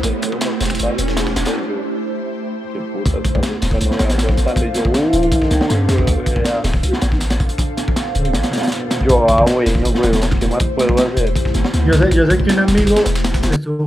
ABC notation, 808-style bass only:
X:1
M:4/4
L:1/8
Q:1/4=159
K:Dm
V:1 name="808-style bass" clef=bass
A,,, z2 E,,, G,,, E,,,2 E,,, | z8 | D,, z2 D,,, C,, A,,,2 A,,, | z3 D,,, z C,, G,, F,, |
D,, z2 D,,, C,, A,,,2 A,,, | z3 D,,, A,,, z3 | A,,, z2 E,,, G,,, E,,,2 E,,, | z3 E,,, z G,,, D,, C,, |
A,,, z2 E,,, G,,, E,,,2 E,,, |]